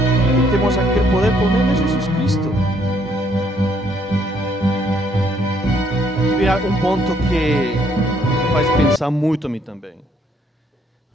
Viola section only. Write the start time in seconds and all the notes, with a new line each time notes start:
Already playing: F#4
0.19 E4
0.44 F#4
0.96 D#5
2.54 D4
2.80 D4
3.06 D4
3.32 D4
3.57 D4
3.84 D4
4.10 D4
4.37 D4
4.62 D4
4.88 D4
5.14 D4
5.39 D4
5.66 D#4
5.92 D#4
6.18 D#4
6.43 D#4
6.69 D#4
6.96 D#4
7.22 D#4
7.48 D#4
7.74 D#4
7.99 D#4
8.25 D#4
8.52 D#4
8.76 G3 B3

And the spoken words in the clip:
que temos aquele poder por meio de Jesus Cristo. E aqui virá um ponto que me faz pensar muito a mim também.